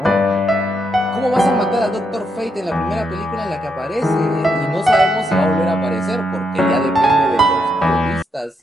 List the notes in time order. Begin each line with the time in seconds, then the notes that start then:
0.05 G2 B4 D5
0.48 E5
0.94 F#5
1.36 F#3 G3 B3 G5
2.71 E2
4.02 D#3 E3 G#3
4.45 E5
4.87 F#5
4.93 E5
4.99 F#5
5.32 F#2
6.59 F#3 A3 C#4
6.96 A5
7.04 G#5
7.10 A5
7.39 B5
7.82 E2